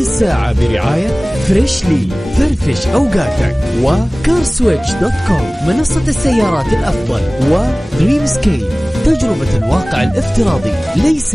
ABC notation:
X:1
M:4/4
L:1/8
Q:"Swing" 1/4=236
K:Gm
V:1 name="Clarinet"
A c z2 B c d2- | d e c3 z3 | z4 B c d2- | d e d3 z3 |
z4 e f g2- | g a f3 z3 | (3d f a c' b a f d B | =B c d e d F A d |
e c z =B c3 e | =e G =B e ^f g f d | =e G =B d ^c e z2 |]
V:2 name="Steel-string acoustic guitar"
[D,F,B,DA] [B,DA] [D,F,B,DA] z [D,F,B,DA] z [D,F,B,DA] z | [E,G,CGA] [CGA] [E,G,CGA] z [D,^A,C^F^A] z [D,A,CFA] z | [D,F,B,DG] [B,DG] [D,F,B,DG] z [D,F,B,DG] z [D,F,B,DG] z | [D,F,CD_A] [CDA] [D,F,CDA] z [D,F,=B,DG] z [D,F,B,DG] z |
[C,G,B,EG] [B,EG] [C,G,B,EG] z [C,G,B,EG] z [C,G,B,EG] z | [F,CEA] [CEA] [F,CEA] z [F,CEA] z [F,CEA] z | [D,F,B,DA] [B,DA] [D,F,B,DA] z [D,F,B,DA] z [D,F,B,DA] z | [D,F,=B,DG] [B,DG] [D,F,B,DG] z [D,F,B,DG] z [D,F,B,DG] z |
[C,G,B,EG] [B,EG] [C,G,B,EG] z [C,G,B,EG] z [C,G,B,EG] z | [=E,G,C=EA] [CEA] [E,G,CEA] z [D,A,C^FA] z [D,A,CFA] z | [G,=B,=EG] [B,EG] [G,B,EG] z [=E,B,D^G] z [E,B,DG] z |]
V:3 name="Steel-string acoustic guitar"
[D,F,B,DA] z [D,F,B,DA] z [D,F,B,DA] z [D,F,B,DA] z | [E,G,CGA] z [E,G,CGA] z [D,^A,C^F^A] z [D,A,CFA] z | [D,F,B,DG] z [D,F,B,DG] z [D,F,B,DG] z [D,F,B,DG] z | [D,F,CD_A] z [D,F,CDA] z [D,F,=B,DG] z [D,F,B,DG] z |
[C,G,B,EG] z [C,G,B,EG] z [C,G,B,EG] z [C,G,B,EG] z | [F,CEA] z [F,CEA] z [F,CEA] z [F,CEA] z | [D,F,B,DA] z [D,F,B,DA] z [D,F,B,DA] z [D,F,B,DA] z | [D,F,=B,DG] z [D,F,B,DG] z [D,F,B,DG] z [D,F,B,DG] z |
[C,G,B,EG] z [C,G,B,EG] z [C,G,B,EG] z [C,G,B,EG] z | [=E,G,C=EA] z [E,G,CEA] z [D,A,C^FA] z [D,A,CFA] z | [G,=B,=EG] z [G,B,EG] z [=E,B,D^G=B] z [E,B,DGB] z |]
V:4 name="Upright bass" clef=bass
B,,, z C,,2 D,,2 B,,,2 | A,,,2 C,,2 D,,2 ^F,,2 | G,,2 D,,2 F,,2 E,,2 | D,,2 C,,2 G,,,2 =B,,,2 |
C,,2 D,,2 E,,2 G,,2 | F,,2 E,,2 D,, z C,,2 | B,,,2 A,,,2 F,,,2 A,,,2 | G,,,2 F,,,2 A,,,2 =B,,,2 |
C,,2 D,,2 E,,2 B,,2 | A,,2 G,,2 D,, z ^F,,2 | G,,2 ^F,,2 =E,,2 D,,2 |]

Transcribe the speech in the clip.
الساعة برعاية Freshly فرفش أوقاتك و CarSwitch dot com منصة السيارات الأفضل و Dreamscape تجربة الواقع الافتراضي ليس